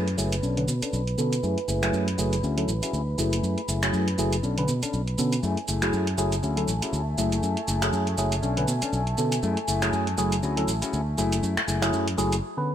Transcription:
Already playing: fingered electric bass F#2, string section B4 B5, downlifter
0.08 closed hi-hat
0.18 fingered electric bass F#1, tine electric piano F#3 A3 E4 G#4, shaker
0.32 closed hi-hat, shaker
0.43 fingered electric bass B1, clean electric guitar C#4 D4 A4, shaker
0.57 tine electric piano D3 B3 C#4 B4, closed hi-hat
0.68 fingered electric bass B2, shaker
0.82 clean electric guitar C#4 D4 A4, muted fingered electric bass stroke, closed hi-hat, shaker
0.93 fingered electric bass B1, shaker
1.07 closed hi-hat
1.18 fingered electric bass B2, tine electric piano D3 B3 C#4 A4, muted clean electric guitar stroke, shaker
1.33 closed hi-hat, shaker
1.43 fingered electric bass F#2, clean electric guitar A3 E4 G#4, shaker
1.58 closed hi-hat
1.68 fingered electric bass F#1, clean electric guitar A3 E4 G#4, shaker
1.82 tine electric piano F#3 A3 E4 G#4, finger snap, closed hi-hat, shaker
1.93 fingered electric bass F#2, shaker
2.08 closed hi-hat
2.18 fingered electric bass F#1, tine electric piano F#3 A3 E4 G#4, muted clean electric guitar stroke, shaker
2.33 closed hi-hat, shaker
2.43 fingered electric bass D2, clean electric guitar C#4 E4 F#4 G#4, shaker
2.57 tine electric piano F#3 C#4 E4 A4, closed hi-hat
2.68 fingered electric bass A1, shaker
2.82 clean electric guitar C#4 E4 F#4 G#4, muted fingered electric bass stroke, closed hi-hat, shaker
2.93 fingered electric bass D2, shaker
3.18 fingered electric bass F#1, tine electric piano F#3 A3 E4 G#4, clean electric guitar A3 E4 G#4, shaker
3.33 closed hi-hat, shaker
3.43 fingered electric bass F#2, shaker
3.58 closed hi-hat
3.68 fingered electric bass F#1, clean electric guitar A3 E4 G#4, shaker
3.82 tine electric piano F#3 A3 E4 G#4, finger snap, closed hi-hat, shaker
3.93 fingered electric bass F#2, shaker
4.08 closed hi-hat
4.18 fingered electric bass F#1, tine electric piano F#3 A3 E4 G#4, shaker
4.33 closed hi-hat, shaker
4.43 fingered electric bass B1, clean electric guitar C#4 D4 A4, shaker
4.58 tine electric piano D3 B3 C#4 B4, closed hi-hat
4.68 fingered electric bass B2, shaker
4.82 clean electric guitar C#4 D4 A4, muted fingered electric bass stroke, closed hi-hat, shaker
4.93 fingered electric bass B1, shaker
5.08 closed hi-hat
5.18 fingered electric bass B2, tine electric piano D3 B3 C#4 A4, muted clean electric guitar stroke, shaker
5.32 closed hi-hat, shaker
5.43 fingered electric bass F#2, clean electric guitar A3 E4 G#4, string section A3 G#5, shaker
5.57 closed hi-hat
5.68 fingered electric bass F#1, clean electric guitar A3 E4 G#4, shaker
5.82 tine electric piano F#3 A3 E4 G#4, finger snap, closed hi-hat, shaker
5.93 fingered electric bass F#2, shaker
6.07 closed hi-hat
6.18 fingered electric bass F#1, tine electric piano F#3 A3 E4 G#4, shaker
6.32 closed hi-hat, shaker
6.43 fingered electric bass D2, clean electric guitar C#4 E4 F#4 G#4, shaker
6.57 tine electric piano F#3 C#4 E4 A4, closed hi-hat
6.68 fingered electric bass A1, shaker
6.82 clean electric guitar C#4 E4 F#4 G#4, muted fingered electric bass stroke, closed hi-hat, shaker
6.93 fingered electric bass D2, shaker
7.18 fingered electric bass F#1, tine electric piano F#3 A3 E4 G#4, clean electric guitar A3 E4 G#4, shaker
7.32 closed hi-hat, shaker
7.43 fingered electric bass F#2, shaker
7.57 closed hi-hat
7.68 fingered electric bass F#1, clean electric guitar A3 E4 G#4, shaker
7.82 tine electric piano F#3 A3 E4 G#4, finger snap, closed hi-hat, shaker
7.93 fingered electric bass F#2, shaker
8.07 closed hi-hat
8.18 fingered electric bass F#1, tine electric piano F#3 A3 E4 G#4, muted clean electric guitar stroke, shaker
8.32 closed hi-hat, shaker
8.43 fingered electric bass B1, clean electric guitar C#4 D4 A4, shaker
8.57 tine electric piano D3 B3 C#4 B4, closed hi-hat
8.68 fingered electric bass B2, shaker
8.82 clean electric guitar C#4 D4 A4, muted fingered electric bass stroke, closed hi-hat, shaker
8.93 fingered electric bass B1, shaker
9.07 closed hi-hat
9.18 fingered electric bass B2, tine electric piano D3 B3 C#4 A4, muted clean electric guitar stroke, shaker
9.32 closed hi-hat, shaker
9.43 fingered electric bass F#2, clean electric guitar A3 E4 G#4, shaker
9.57 closed hi-hat
9.68 fingered electric bass F#1, clean electric guitar A3 E4 G#4, shaker
9.82 tine electric piano F#3 A3 E4 G#4, finger snap, closed hi-hat, shaker
9.93 fingered electric bass F#2, shaker
10.07 closed hi-hat
10.18 fingered electric bass F#1, tine electric piano F#3 A3 E4 G#4, muted clean electric guitar stroke, shaker
10.32 closed hi-hat, shaker
10.43 fingered electric bass D2, clean electric guitar C#4 E4 F#4 G#4, shaker
10.57 tine electric piano F#3 C#4 E4 A4, closed hi-hat
10.68 fingered electric bass A1, shaker
10.82 clean electric guitar C#4 E4 F#4 G#4, muted fingered electric bass stroke, closed hi-hat, shaker
10.93 fingered electric bass D2, shaker
11.18 fingered electric bass F#1, tine electric piano F#3 A3 E4 G#4, clean electric guitar A3 E4 G#4, shaker
11.32 closed hi-hat, shaker
11.43 fingered electric bass F#2, shaker
11.57 finger snap, closed hi-hat
11.68 fingered electric bass F#1, clean electric guitar A3 E4 G#4, shaker
11.82 tine electric piano F#3 A3 E4 G#4, finger snap, closed hi-hat, shaker
11.93 fingered electric bass F#2, shaker
12.08 closed hi-hat
12.17 fingered electric bass F#1, tine electric piano F#3 A3 E4 G#4, muted clean electric guitar stroke, shaker
12.32 closed hi-hat, shaker
12.57 tine electric piano D3 B3 C#4 B4

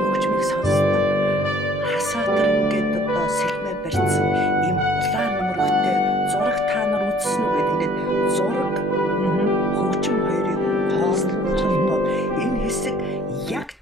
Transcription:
Already playing: tuba G1, trombone section E3 G3, french horn section C4 G4, trumpet section C5
0.62 tuba G1, timpani G2, trombone section D3 G3, french horn section B3 G4, trumpet section D5
1.44 trumpet section D5
1.84 trumpet section B4
2.05 trumpet section D5
2.26 tuba D2, trombone section D3 G3, french horn section B3 G4, trumpet section D5
3.08 trumpet section B4
3.93 tuba G1, timpani G2, trombone section D3 A3, french horn section D4 F#4, trumpet section F#5
4.77 trumpet section F#5
5.17 trumpet section D5
5.39 trumpet section F#5
5.57 tuba G1, trombone section D3 A3, french horn section D4 F#4, trumpet section F#5
6.40 trumpet section D5
7.24 tuba G1, trombone section E3 G3, french horn section B3 G4, trumpet section B4
8.06 trombone section E3 G3, french horn section B3 G4, trumpet section B4
8.49 trumpet section G4
8.69 trumpet section B4
8.91 trombone section E3 G3, french horn section B3 G4, trumpet section B4
9.46 trumpet section G4
10.02 trumpet section A4
10.56 trombone section E3 G3, french horn section C4 G4, trumpet section G4
11.44 trombone section E3 G3, french horn section C4 G4, trumpet section C5
12.30 tuba G1, trombone section D3 G3, french horn section B3 G4, trumpet section G4
13.18 french horn section D4
13.47 french horn section E4

